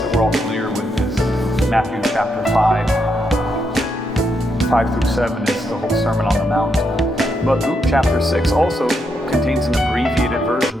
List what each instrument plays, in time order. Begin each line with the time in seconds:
Already playing: tine electric piano B2 A3 C#4 D4 C#5, analog synth pad E3 B3 D4, grand piano B5
0.14 fingered electric bass A1, clean electric guitar E4, kick, closed hi-hat
0.32 clean electric guitar D4, finger snap, snare, closed hi-hat
0.75 muted clean electric guitar stroke, closed hi-hat
0.97 clean electric guitar B3, kick, closed hi-hat
1.17 fingered electric bass B1, tine electric piano B2 A3 C#4 E4 D5, analog synth pad A3 B3 D4, grand piano A4, kick, closed hi-hat
1.25 tine electric piano D4
1.59 clean electric guitar D4, grand piano B4, kick, closed hi-hat
1.85 muted fingered electric bass stroke, closed hi-hat
2.03 grand piano D5, finger snap, muted clean electric guitar stroke, snare, closed hi-hat
2.45 fingered electric bass A1, clean electric guitar E4, grand piano E5, closed hi-hat
2.71 clean electric guitar F#4
2.88 grand piano C#5, muted clean electric guitar stroke, kick, closed hi-hat
3.31 tine electric piano B2 A3 D4 E4 G#4, clean electric guitar D4, grand piano B4, kick, closed hi-hat
3.56 clean electric guitar E4
3.75 tine electric piano A3 B3 D4 E4 G4, finger snap, snare, closed hi-hat
3.84 tine electric piano G#5
4.16 fingered electric bass A#1, clean electric guitar E4, grand piano A4, kick, closed hi-hat
4.40 closed hi-hat
4.60 fingered electric bass B1, tine electric piano B2 A3 D4 E4 B4, clean electric guitar B3, kick, closed hi-hat
5.02 clean electric guitar D4, kick, closed hi-hat
5.27 muted fingered electric bass stroke, closed hi-hat
5.46 grand piano B4, finger snap, snare, closed hi-hat
5.83 grand piano D5
5.90 fingered electric bass A1, clean electric guitar E4, grand piano C#5, closed hi-hat
6.13 closed hi-hat
6.30 kick, closed hi-hat
6.35 grand piano D5
6.56 clean electric guitar D4
6.74 tine electric piano B2 A3 D4 E4 B4, grand piano D5, muted clean electric guitar stroke, kick, closed hi-hat
6.99 clean electric guitar E4, kick
7.18 tine electric piano B2 A3 D4 E4 G#4, clean electric guitar D4, grand piano E5, finger snap, muted fingered electric bass stroke, snare, closed hi-hat
7.27 tine electric piano A4
7.43 fingered electric bass A1
7.61 grand piano E5, muted clean electric guitar stroke, closed hi-hat
7.83 fingered electric bass D#2, clean electric guitar B3, kick, closed hi-hat
8.03 fingered electric bass E2, analog synth pad E3 F#4 G#4, tine electric piano E3 D4 F#4 G#4, grand piano D5, kick, closed hi-hat
8.34 grand piano B4
8.45 clean electric guitar D4, kick, closed hi-hat
8.63 grand piano B4
8.70 muted fingered electric bass stroke, closed hi-hat
8.89 finger snap, muted clean electric guitar stroke, snare, closed hi-hat
9.33 fingered electric bass D2, clean electric guitar E4, grand piano D5, closed hi-hat
9.56 clean electric guitar F#4, closed hi-hat
9.74 grand piano F#5, muted clean electric guitar stroke, kick, closed hi-hat
10.05 grand piano E5
10.17 tine electric piano E3 D4 F#4 G#4, clean electric guitar D4, kick, closed hi-hat
10.34 grand piano D5
10.41 clean electric guitar E4
10.61 tine electric piano E3 D4 F#4 A4, grand piano B4, finger snap, snare, closed hi-hat